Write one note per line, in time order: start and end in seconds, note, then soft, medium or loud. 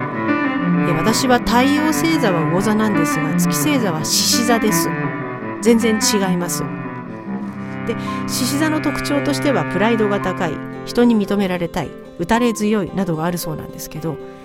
0.00 0.11 B2 medium
0.10 0.26 A2 medium
0.28 0.44 D4 medium
0.44 0.60 C4 medium
0.60 0.75 F3 medium
0.75 0.91 D3 medium
0.91 1.08 C3 medium
1.08 1.25 B2 medium
1.25 1.42 A2 medium
1.41 1.59 G2 medium
1.60 1.77 C4 medium
1.76 1.93 B3 medium
1.93 2.09 D3 medium
2.08 2.25 E3 medium
2.26 2.43 D3 medium
2.42 2.59 C3 medium
2.58 2.76 B2 medium
2.76 2.93 A2 medium
2.95 3.11 D4 medium
3.12 3.28 C4 medium
3.28 3.45 F3 medium
3.44 3.61 D3 medium
3.61 3.79 C3 medium
3.79 3.97 B2 medium
3.97 4.14 A2 medium
4.13 4.32 G2 medium
4.33 4.51 D4 medium
4.51 4.69 C4 medium
4.68 4.86 E3 medium
4.85 5.04 D3 medium
5.04 5.23 C3 medium
5.23 5.42 B2 medium
5.41 5.60 A2 soft
5.60 5.79 G2 medium
5.81 6.00 C4 medium
6.01 6.21 B3 medium
6.22 6.41 F3 soft
6.41 6.61 D3 soft
6.63 6.84 C3 soft
6.84 7.05 B2 soft
7.06 7.26 A2 soft
7.27 7.47 C2 medium
7.48 9.11 G2 soft
7.48 11.36 C3 medium